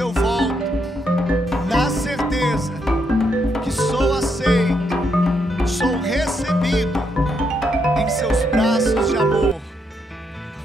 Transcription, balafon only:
Already playing: F3 F4
0.16 G4
0.39 C4
0.61 D5
1.07 F3 C5
1.29 B4
1.74 D3 D4
2.20 D4
2.42 D3
2.88 E4
3.10 A3
3.33 B4
3.78 D3 A4
4.01 G4
4.46 F3 A4
4.90 F4
5.14 F3
5.58 F4
5.81 C4
6.04 D5
6.48 F3
6.72 A4
7.16 D3
7.39 A5
7.50 G5
7.62 F5
7.73 E5
7.84 D3 F5
7.96 E5
8.07 D5
8.19 C5
8.30 B4
8.41 C5
8.53 A3 D5
8.64 C5
8.75 B4
8.86 A4
8.98 G4
9.09 F4
9.20 D3 G4
9.32 A4
9.43 G4

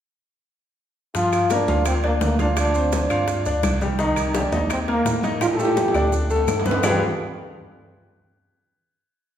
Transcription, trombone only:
1.16 F4
1.52 D4
1.87 C4
2.05 A#3
2.23 A#3
2.41 D4
2.59 D4
2.95 D4
4.01 D#4
4.36 D4
4.72 C4
4.90 A#3
5.42 F4
5.54 A4
5.60 G4
6.85 G4

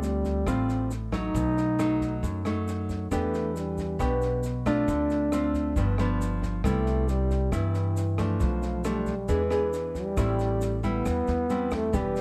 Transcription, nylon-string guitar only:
Already playing: D3 G3 C4 F4
0.46 A2 G3 C4 F4
1.12 F#3 A3 D#4
1.34 B2
1.79 F#3 A3 D#4
2.23 F#2
2.45 F#3 A3 D#4
3.11 E3 B3 D4 G4
3.99 B2 B3 D4 G4
4.66 A3 C4 F4
4.88 D3
5.33 A3 C4 F4
5.77 G2 F3 B3 D4
5.99 F3 B3 D4
6.64 C3 G3 B3 E4
7.52 G2 G3 B3 E4
8.18 F3 A3 D4
8.40 B2
8.84 F3 A3 D4
9.28 E3 B3 D4 G#4
9.50 B3 D4 G#4
10.16 A2 G3 C4 E4
10.83 G3 E4
11.06 E3
11.50 G3 C4 E4
11.93 E3 B3 D4 G4

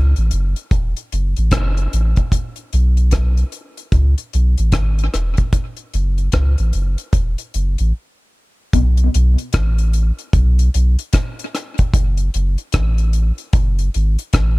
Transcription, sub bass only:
Already playing: C#2
0.18 A1
0.33 F#1
0.72 E1
1.13 F#1
1.38 A1
1.52 F#1
1.93 A1
2.73 B1
3.93 C#2
4.34 B1
4.59 A1
4.73 G#1
5.14 E1
5.94 F#1
6.34 C#2
6.59 A1
6.74 F#1
7.14 E1
7.55 F#1
7.80 A1
8.74 B1
9.15 B1
9.55 A1
10.34 B1
10.75 B1
11.94 F#1
12.35 F#1
12.75 A1
13.54 F#1
13.95 G#1
14.34 A1

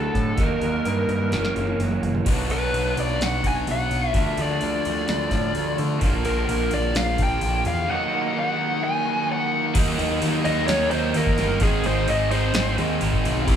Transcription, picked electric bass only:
0.14 A2
0.38 D#2
0.62 D#2
0.86 G2
1.09 G2
1.32 F#1
1.56 F#1
1.79 F#1
2.02 F#1
2.26 B1
2.49 B1
2.73 B1
2.97 B1
3.20 B1
3.44 B1
3.68 B1
3.90 B1
4.14 D2
4.38 D2
4.63 D2
4.86 D2
5.09 D2
5.30 A2
5.55 D2
5.79 D3
6.02 A#1
6.26 A#1
6.49 A#1
6.73 A#1
6.95 A#1
7.19 A#1
7.42 A#1
7.66 E2
9.75 D#2
9.99 D#2
10.22 D#2
10.45 D#2
10.68 D#2
10.92 D#2
11.15 D#2
11.39 G1
11.61 G#1
11.84 G#1
12.09 G#1
12.54 G#1
12.78 D#2
13.02 G#1
13.25 B1
13.47 C2

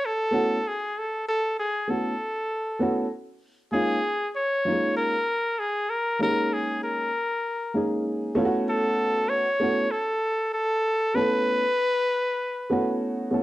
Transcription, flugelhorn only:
0.05 A4
0.68 G#4
0.99 A4
1.28 A4
1.59 G#4
1.90 A4
3.73 G#4
4.36 C#5
4.97 A#4
5.59 G#4
5.90 A#4
6.22 A#4
6.53 G#4
6.83 A#4
8.69 A4
9.29 C#5
9.91 A4
10.54 A4
11.15 B4

